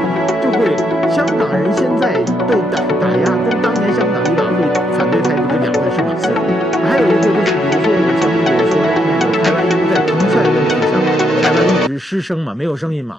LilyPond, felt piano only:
\new Staff \with { instrumentName = "Felt piano" } { \clef bass \time 4/4 \key fis \minor \tempo 4 = 121 e16 r16 a16 e16 cis'16 r16 e16 e'16 e16 r16 a16 e16 cis'16 r16 e16 e'16 | fis16 r16 b16 fis16 d'16 r16 fis16 fis'16 fis16 r16 b16 fis16 d'16 r16 fis16 fis'16 | fis16 r16 b16 fis16 d'16 r16 fis16 fis'16 fis16 r16 b16 fis16 d'16 r16 fis16 fis'16 | e16 r16 a16 e16 fis'16 r16 e16 e'16 e16 r16 a16 e16 fis'16 r16 e16 e'16 |
e16 r16 a16 e16 fis'16 r16 e16 e'16 e16 r16 a16 e16 fis'16 r16 e16 e'16 | dis16 r16 a16 dis16 fis'16 r16 dis16 dis'16 dis16 r16 a16 dis16 fis'16 r16 dis16 dis'16 | }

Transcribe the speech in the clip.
嗯，就会香港人现在被打打压，跟当年香港立法会反对台独这两回事嘛？是。还有一个就是，比如说我前不久说那个台湾应在彭帅问题上，台湾一直失声嘛，没有声音嘛。